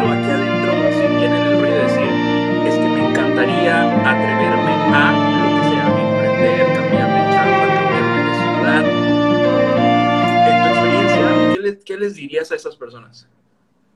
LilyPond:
<<
  \new Staff \with { instrumentName = "Violin" } { \time 4/4 \key bes \major \tempo 4 = 63 \tuplet 3/2 { f''4 ees''8 d''4 c''8 } d''8 ees''4 d''8 | \tuplet 3/2 { c''4 ees''8 } d''4 c''4 g''4 | \tuplet 3/2 { f''4 ees''8 d''4 c''8 } d''8 f''4 ees''8 | }
  \new Staff \with { instrumentName = "Violin" } { \time 4/4 \key bes \major d''2 bes'4 g'8 f'8 | a'2 c''4 d''8 c''8 | bes'4 d''4 f''4 d''8 c''8 | }
  \new Staff \with { instrumentName = "Cello" } { \time 4/4 \key bes \major \tuplet 3/2 { f'4 ees'8 d'4 c'8 } d'8 ees'4 d'8 | \tuplet 3/2 { c'4 ees'8 } d'4 c'4 g'4 | \tuplet 3/2 { f'4 ees'8 d'4 c'8 } d'8 f'4 ees'8 | }
  \new Staff \with { instrumentName = "Grand piano" } { \clef bass \time 4/4 \key bes \major bes,16 d'16 f16 bes16 bes,16 d'16 f16 bes16 bes,16 d'16 f16 bes16 bes,16 d'16 f16 bes16 | a,16 ees'16 f16 ees16 a,16 ees'16 f16 ees16 a,16 ees'16 f16 ees16 a,16 ees'16 f16 ees16 | bes,16 d'16 f16 bes16 bes,16 d'16 f16 bes16 bes,16 d'16 f16 bes16 bes,16 d'16 f16 bes16 | }
>>